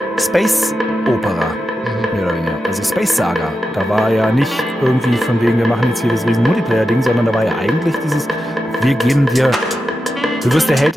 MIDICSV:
0, 0, Header, 1, 9, 480
1, 0, Start_track
1, 0, Key_signature, 0, "minor"
1, 0, Tempo, 352941
1, 486, Time_signature, 4, 2, 24, 8
1, 14839, End_track
2, 0, Start_track
2, 0, Title_t, "Synth drone"
2, 0, Program_c, 0, 95
2, 0, Note_on_c, 0, 64, 81
2, 12005, Note_on_c, 0, 69, 84
2, 12011, Note_off_c, 0, 64, 0
2, 14839, Note_off_c, 0, 69, 0
2, 14839, End_track
3, 0, Start_track
3, 0, Title_t, "Alto saxophone"
3, 0, Program_c, 1, 65
3, 6132, Note_on_c, 1, 62, 81
3, 6418, Note_off_c, 1, 62, 0
3, 6961, Note_on_c, 1, 62, 84
3, 7046, Note_off_c, 1, 62, 0
3, 7093, Note_on_c, 1, 62, 69
3, 7164, Note_off_c, 1, 62, 0
3, 13812, Note_on_c, 1, 62, 85
3, 14098, Note_off_c, 1, 62, 0
3, 14291, Note_on_c, 1, 60, 82
3, 14363, Note_off_c, 1, 60, 0
3, 14401, Note_on_c, 1, 60, 75
3, 14486, Note_off_c, 1, 60, 0
3, 14839, End_track
4, 0, Start_track
4, 0, Title_t, "String section"
4, 0, Program_c, 2, 48
4, 0, Note_on_c, 2, 57, 73
4, 0, Note_on_c, 2, 64, 68
4, 0, Note_on_c, 2, 71, 66
4, 0, Note_on_c, 2, 72, 79
4, 4270, Note_off_c, 2, 57, 0
4, 4271, Note_off_c, 2, 64, 0
4, 4271, Note_off_c, 2, 71, 0
4, 4272, Note_off_c, 2, 72, 0
4, 4331, Note_on_c, 2, 60, 69
4, 4331, Note_on_c, 2, 67, 68
4, 4331, Note_on_c, 2, 69, 81
4, 4333, Note_on_c, 2, 53, 75
4, 8130, Note_off_c, 2, 67, 0
4, 11954, Note_off_c, 2, 60, 0
4, 11954, Note_off_c, 2, 69, 0
4, 11955, Note_off_c, 2, 53, 0
4, 12003, Note_on_c, 2, 57, 79
4, 12004, Note_on_c, 2, 59, 69
4, 12005, Note_on_c, 2, 60, 83
4, 14839, Note_off_c, 2, 57, 0
4, 14839, Note_off_c, 2, 59, 0
4, 14839, Note_off_c, 2, 60, 0
4, 14839, End_track
5, 0, Start_track
5, 0, Title_t, "Felt piano"
5, 0, Program_c, 3, 0
5, 0, Control_c, 3, 64, 127
5, 0, Note_on_c, 3, 55, 77
5, 0, Note_on_c, 3, 57, 72
5, 0, Note_on_c, 3, 62, 67
5, 0, Note_on_c, 3, 64, 70
5, 0, Note_on_c, 3, 69, 78
5, 2, Note_off_c, 3, 55, 0
5, 2, Note_on_c, 3, 55, 70
5, 222, Note_off_c, 3, 55, 0
5, 243, Note_off_c, 3, 69, 0
5, 243, Note_on_c, 3, 69, 69
5, 473, Note_off_c, 3, 69, 0
5, 483, Note_off_c, 3, 64, 0
5, 483, Note_on_c, 3, 64, 74
5, 629, Note_off_c, 3, 64, 0
5, 723, Note_off_c, 3, 62, 0
5, 723, Note_on_c, 3, 62, 68
5, 942, Note_off_c, 3, 62, 0
5, 964, Note_off_c, 3, 57, 0
5, 964, Note_on_c, 3, 57, 73
5, 1182, Note_off_c, 3, 57, 0
5, 1205, Note_on_c, 3, 57, 95
5, 1424, Note_off_c, 3, 57, 0
5, 1445, Note_on_c, 3, 57, 74
5, 1663, Note_off_c, 3, 57, 0
5, 1683, Note_on_c, 3, 69, 73
5, 1902, Note_off_c, 3, 69, 0
5, 1925, Note_on_c, 3, 69, 70
5, 2143, Note_off_c, 3, 69, 0
5, 2165, Note_on_c, 3, 57, 67
5, 2383, Note_off_c, 3, 57, 0
5, 2405, Note_on_c, 3, 55, 75
5, 2623, Note_off_c, 3, 55, 0
5, 2645, Note_on_c, 3, 69, 68
5, 2874, Note_off_c, 3, 69, 0
5, 2884, Note_on_c, 3, 64, 70
5, 3030, Note_off_c, 3, 64, 0
5, 3125, Note_on_c, 3, 62, 69
5, 3343, Note_off_c, 3, 62, 0
5, 3366, Note_on_c, 3, 57, 76
5, 3583, Note_off_c, 3, 57, 0
5, 3604, Note_on_c, 3, 55, 70
5, 3750, Note_off_c, 3, 55, 0
5, 3845, Note_on_c, 3, 57, 68
5, 4063, Note_off_c, 3, 57, 0
5, 4086, Note_on_c, 3, 64, 68
5, 4230, Note_off_c, 3, 64, 0
5, 4325, Note_on_c, 3, 57, 75
5, 4341, Control_c, 3, 64, 0
5, 4543, Note_off_c, 3, 57, 0
5, 4565, Note_on_c, 3, 69, 67
5, 4570, Control_c, 3, 64, 127
5, 4783, Note_off_c, 3, 69, 0
5, 4806, Note_on_c, 3, 69, 68
5, 5024, Note_off_c, 3, 69, 0
5, 5045, Note_on_c, 3, 57, 70
5, 5263, Note_off_c, 3, 57, 0
5, 5285, Note_on_c, 3, 55, 75
5, 5503, Note_off_c, 3, 55, 0
5, 5527, Note_on_c, 3, 69, 71
5, 5755, Note_off_c, 3, 69, 0
5, 5768, Note_on_c, 3, 64, 71
5, 5912, Note_off_c, 3, 64, 0
5, 6009, Note_on_c, 3, 62, 67
5, 6225, Note_off_c, 3, 62, 0
5, 6248, Note_on_c, 3, 57, 76
5, 6465, Note_off_c, 3, 57, 0
5, 6489, Note_on_c, 3, 55, 69
5, 6632, Note_off_c, 3, 55, 0
5, 6726, Note_on_c, 3, 57, 69
5, 6944, Note_off_c, 3, 57, 0
5, 6966, Note_on_c, 3, 69, 72
5, 7184, Note_off_c, 3, 69, 0
5, 7206, Note_on_c, 3, 69, 77
5, 7424, Note_off_c, 3, 69, 0
5, 7445, Note_on_c, 3, 57, 73
5, 7663, Note_off_c, 3, 57, 0
5, 7684, Note_on_c, 3, 55, 71
5, 7903, Note_off_c, 3, 55, 0
5, 7925, Note_on_c, 3, 69, 70
5, 8154, Note_off_c, 3, 69, 0
5, 8163, Note_on_c, 3, 64, 78
5, 8309, Note_off_c, 3, 64, 0
5, 8402, Note_on_c, 3, 62, 70
5, 8621, Note_off_c, 3, 62, 0
5, 8643, Note_on_c, 3, 57, 72
5, 8862, Note_off_c, 3, 57, 0
5, 8884, Note_on_c, 3, 55, 69
5, 9030, Note_off_c, 3, 55, 0
5, 9125, Note_on_c, 3, 57, 81
5, 9343, Note_off_c, 3, 57, 0
5, 9364, Note_on_c, 3, 69, 74
5, 9581, Note_off_c, 3, 69, 0
5, 9602, Note_on_c, 3, 69, 70
5, 9821, Note_off_c, 3, 69, 0
5, 9842, Note_on_c, 3, 57, 70
5, 10062, Note_off_c, 3, 57, 0
5, 10083, Note_on_c, 3, 55, 80
5, 10302, Note_off_c, 3, 55, 0
5, 10324, Note_on_c, 3, 69, 68
5, 10553, Note_off_c, 3, 69, 0
5, 10565, Note_on_c, 3, 64, 72
5, 10710, Note_off_c, 3, 64, 0
5, 10803, Note_on_c, 3, 62, 72
5, 11022, Note_off_c, 3, 62, 0
5, 11042, Note_on_c, 3, 57, 80
5, 11261, Note_off_c, 3, 57, 0
5, 11282, Note_on_c, 3, 52, 73
5, 11512, Note_off_c, 3, 52, 0
5, 11521, Note_on_c, 3, 57, 72
5, 11741, Note_off_c, 3, 57, 0
5, 11761, Note_on_c, 3, 64, 70
5, 11981, Note_off_c, 3, 64, 0
5, 12000, Note_on_c, 3, 57, 77
5, 12025, Control_c, 3, 64, 0
5, 12221, Note_off_c, 3, 57, 0
5, 12243, Note_on_c, 3, 69, 68
5, 12246, Control_c, 3, 64, 127
5, 12462, Note_off_c, 3, 69, 0
5, 12486, Note_on_c, 3, 69, 75
5, 12703, Note_off_c, 3, 69, 0
5, 12724, Note_on_c, 3, 57, 74
5, 12943, Note_off_c, 3, 57, 0
5, 12964, Note_on_c, 3, 55, 77
5, 13182, Note_off_c, 3, 55, 0
5, 13204, Note_on_c, 3, 69, 75
5, 13434, Note_off_c, 3, 69, 0
5, 13444, Note_on_c, 3, 64, 70
5, 13590, Note_off_c, 3, 64, 0
5, 13683, Note_on_c, 3, 62, 68
5, 13902, Note_off_c, 3, 62, 0
5, 13922, Note_on_c, 3, 57, 79
5, 14142, Note_off_c, 3, 57, 0
5, 14163, Note_on_c, 3, 55, 69
5, 14309, Note_off_c, 3, 55, 0
5, 14402, Note_on_c, 3, 57, 75
5, 14622, Note_off_c, 3, 57, 0
5, 14643, Note_on_c, 3, 69, 71
5, 14839, Note_off_c, 3, 69, 0
5, 14839, End_track
6, 0, Start_track
6, 0, Title_t, "Sub bass"
6, 0, Program_c, 4, 38
6, 12002, Note_on_c, 4, 33, 96
6, 13909, Note_off_c, 4, 33, 0
6, 13923, Note_on_c, 4, 33, 98
6, 14146, Note_off_c, 4, 33, 0
6, 14161, Note_on_c, 4, 33, 95
6, 14385, Note_off_c, 4, 33, 0
6, 14839, End_track
7, 0, Start_track
7, 0, Title_t, "Downlifter"
7, 0, Program_c, 5, 103
7, 0, Note_on_c, 5, 60, 66
7, 485, Note_off_c, 5, 60, 0
7, 14839, End_track
8, 0, Start_track
8, 0, Title_t, "Riser"
8, 0, Program_c, 6, 103
8, 12004, Note_on_c, 6, 60, 74
8, 14839, Note_off_c, 6, 60, 0
8, 14839, End_track
9, 0, Start_track
9, 0, Title_t, "Drums"
9, 4, Note_on_c, 9, 37, 50
9, 140, Note_off_c, 9, 37, 0
9, 243, Note_on_c, 9, 37, 70
9, 379, Note_off_c, 9, 37, 0
9, 611, Note_on_c, 9, 37, 47
9, 747, Note_off_c, 9, 37, 0
9, 853, Note_on_c, 9, 37, 47
9, 989, Note_off_c, 9, 37, 0
9, 1092, Note_on_c, 9, 37, 71
9, 1228, Note_off_c, 9, 37, 0
9, 1443, Note_on_c, 9, 37, 48
9, 1579, Note_off_c, 9, 37, 0
9, 1684, Note_on_c, 9, 37, 45
9, 1820, Note_off_c, 9, 37, 0
9, 1924, Note_on_c, 9, 37, 70
9, 2060, Note_off_c, 9, 37, 0
9, 2294, Note_on_c, 9, 37, 46
9, 2430, Note_off_c, 9, 37, 0
9, 2535, Note_on_c, 9, 37, 46
9, 2671, Note_off_c, 9, 37, 0
9, 2774, Note_on_c, 9, 37, 67
9, 2910, Note_off_c, 9, 37, 0
9, 3124, Note_on_c, 9, 37, 43
9, 3260, Note_off_c, 9, 37, 0
9, 3364, Note_on_c, 9, 37, 47
9, 3500, Note_off_c, 9, 37, 0
9, 3605, Note_on_c, 9, 37, 70
9, 3741, Note_off_c, 9, 37, 0
9, 3975, Note_on_c, 9, 37, 43
9, 4111, Note_off_c, 9, 37, 0
9, 4216, Note_on_c, 9, 37, 45
9, 4328, Note_off_c, 9, 37, 0
9, 4328, Note_on_c, 9, 37, 46
9, 4464, Note_off_c, 9, 37, 0
9, 4566, Note_on_c, 9, 37, 71
9, 4702, Note_off_c, 9, 37, 0
9, 4935, Note_on_c, 9, 37, 48
9, 5071, Note_off_c, 9, 37, 0
9, 5175, Note_on_c, 9, 37, 48
9, 5311, Note_off_c, 9, 37, 0
9, 5414, Note_on_c, 9, 37, 72
9, 5550, Note_off_c, 9, 37, 0
9, 5764, Note_on_c, 9, 37, 47
9, 5900, Note_off_c, 9, 37, 0
9, 6005, Note_on_c, 9, 37, 46
9, 6141, Note_off_c, 9, 37, 0
9, 6243, Note_on_c, 9, 37, 72
9, 6379, Note_off_c, 9, 37, 0
9, 6615, Note_on_c, 9, 37, 47
9, 6751, Note_off_c, 9, 37, 0
9, 6855, Note_on_c, 9, 37, 49
9, 6991, Note_off_c, 9, 37, 0
9, 7093, Note_on_c, 9, 37, 72
9, 7229, Note_off_c, 9, 37, 0
9, 7443, Note_on_c, 9, 37, 47
9, 7579, Note_off_c, 9, 37, 0
9, 7683, Note_on_c, 9, 37, 48
9, 7819, Note_off_c, 9, 37, 0
9, 7925, Note_on_c, 9, 37, 72
9, 8061, Note_off_c, 9, 37, 0
9, 8295, Note_on_c, 9, 37, 50
9, 8431, Note_off_c, 9, 37, 0
9, 8536, Note_on_c, 9, 37, 49
9, 8672, Note_off_c, 9, 37, 0
9, 8776, Note_on_c, 9, 37, 77
9, 8912, Note_off_c, 9, 37, 0
9, 9126, Note_on_c, 9, 37, 52
9, 9262, Note_off_c, 9, 37, 0
9, 9367, Note_on_c, 9, 37, 52
9, 9503, Note_off_c, 9, 37, 0
9, 9606, Note_on_c, 9, 37, 78
9, 9742, Note_off_c, 9, 37, 0
9, 9976, Note_on_c, 9, 37, 50
9, 10112, Note_off_c, 9, 37, 0
9, 10215, Note_on_c, 9, 37, 51
9, 10351, Note_off_c, 9, 37, 0
9, 10454, Note_on_c, 9, 37, 78
9, 10590, Note_off_c, 9, 37, 0
9, 10804, Note_on_c, 9, 37, 51
9, 10940, Note_off_c, 9, 37, 0
9, 11042, Note_on_c, 9, 37, 51
9, 11178, Note_off_c, 9, 37, 0
9, 11284, Note_on_c, 9, 37, 75
9, 11420, Note_off_c, 9, 37, 0
9, 11654, Note_on_c, 9, 37, 50
9, 11790, Note_off_c, 9, 37, 0
9, 11892, Note_on_c, 9, 37, 53
9, 12003, Note_off_c, 9, 37, 0
9, 12003, Note_on_c, 9, 37, 51
9, 12139, Note_off_c, 9, 37, 0
9, 12244, Note_on_c, 9, 37, 75
9, 12244, Note_on_c, 9, 46, 35
9, 12373, Note_off_c, 9, 46, 0
9, 12373, Note_on_c, 9, 46, 59
9, 12380, Note_off_c, 9, 37, 0
9, 12509, Note_off_c, 9, 46, 0
9, 12613, Note_on_c, 9, 37, 52
9, 12723, Note_on_c, 9, 42, 64
9, 12749, Note_off_c, 9, 37, 0
9, 12852, Note_on_c, 9, 37, 52
9, 12859, Note_off_c, 9, 42, 0
9, 12962, Note_on_c, 9, 39, 116
9, 12988, Note_off_c, 9, 37, 0
9, 13092, Note_on_c, 9, 37, 78
9, 13098, Note_off_c, 9, 39, 0
9, 13203, Note_on_c, 9, 42, 79
9, 13228, Note_off_c, 9, 37, 0
9, 13339, Note_off_c, 9, 42, 0
9, 13444, Note_on_c, 9, 37, 53
9, 13580, Note_off_c, 9, 37, 0
9, 13684, Note_on_c, 9, 37, 52
9, 13684, Note_on_c, 9, 42, 66
9, 13820, Note_off_c, 9, 37, 0
9, 13820, Note_off_c, 9, 42, 0
9, 13923, Note_on_c, 9, 37, 74
9, 14059, Note_off_c, 9, 37, 0
9, 14163, Note_on_c, 9, 46, 35
9, 14293, Note_off_c, 9, 46, 0
9, 14293, Note_on_c, 9, 37, 49
9, 14293, Note_on_c, 9, 46, 60
9, 14429, Note_off_c, 9, 37, 0
9, 14429, Note_off_c, 9, 46, 0
9, 14535, Note_on_c, 9, 37, 52
9, 14645, Note_on_c, 9, 42, 63
9, 14671, Note_off_c, 9, 37, 0
9, 14773, Note_on_c, 9, 37, 78
9, 14781, Note_off_c, 9, 42, 0
9, 14839, Note_off_c, 9, 37, 0
9, 14839, End_track
0, 0, End_of_file